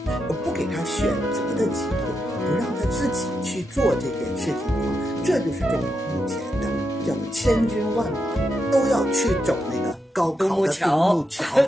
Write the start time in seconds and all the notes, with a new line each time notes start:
0.05 B1 B3 D#4 D#5, kick
0.19 A#3 C#5
0.29 G#3 B4, snare
0.44 snare
0.52 F#2, snare
0.63 F#3
0.67 A#4
0.72 E3
0.77 G#4, snare
0.90 snare
0.97 C#2 G#3 C#4 E4, kick
1.01 D#5
1.08 A#3
1.12 C#5, snare
1.20 G#3 B4, snare
1.35 snare
1.45 G#1, snare
1.57 F#3 A#4
1.66 E3 G#4, snare
1.82 snare
1.89 B1 F#3 B3 D#4 C#5, kick
2.02 G#3 B4, snare
2.11 G#3, snare
2.15 B4
2.24 A#3, snare
2.29 C#5
2.37 F#2 F#3 B4, snare
2.59 E3 G#4, snare
2.70 F#3 A#4, snare
2.82 B1 F#3 B3 D#4 B4, kick
2.95 snare
3.06 snare
3.20 snare
3.31 F#2, snare
3.43 snare
3.54 snare
3.67 snare
3.77 B1 B3 D#4 C#5, kick
3.91 B4, snare
4.01 A#4, snare
4.14 snare
4.23 F#2, snare
4.39 G#4
4.46 F#4, snare
4.58 G#4, snare
4.69 C#2 C#4 E4, kick
4.81 snare
4.92 snare
5.04 snare
5.15 A#1, snare
5.38 snare
5.51 snare
5.60 B1 B3 D#4 E5, kick
5.65 D#5 E5
5.73 D#5, snare
5.82 C#5, snare
5.97 snare
6.07 F#2, snare
6.19 B4
6.29 A#4, snare
6.41 C#5, snare
6.53 C#2 C#4 E4, kick
6.66 snare
6.77 snare
6.88 snare
6.99 G#1, snare
7.12 snare
7.22 snare
7.35 snare
7.43 B1 B3 D#4 B4 D#5, kick
7.57 A#4 C#5
7.66 G#4 B4, snare
7.79 snare
7.89 B1, snare
8.02 F#4 A#4
8.12 E4 G#4, snare
8.27 snare
8.34 C#2 C#4 E4 C#5 E5, kick
8.49 B4 D#5, snare
8.57 A#4 C#5, snare
8.71 snare
8.81 C#2, snare
8.94 G#4 B4
9.04 F#4 A#4, snare
9.19 snare
9.26 B1 B3 D#4 F#4 C#5, kick
9.39 G#4 B4, snare
9.49 F#4 A#4, snare
9.62 E4 G#4, snare
9.71 F#2 D#4 F#4, snare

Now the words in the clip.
而不给他选择的机会，不让他自己去做这件事情的话，这就是中国目前的叫做千军万马都要去走那个高考的独桥木桥。